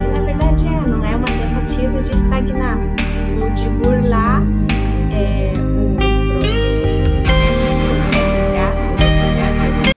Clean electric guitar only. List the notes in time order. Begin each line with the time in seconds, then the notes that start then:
Already playing: G2 F3 D4 G4
0.41 D#3
0.84 D4
1.27 G4
1.69 D4
2.13 G3
2.55 G4
2.98 D4
3.41 G4
3.83 G#3
4.26 D#4
4.69 G4
5.12 D#4
5.55 C4
5.98 G4
6.42 D#4
6.84 G4
7.27 D#3 G4
7.49 A#3
7.70 G4
7.91 D4
8.13 G3
8.34 G4
8.77 G4
8.98 D#3 G4
9.20 A#3
9.41 G4
9.62 D4
9.84 G3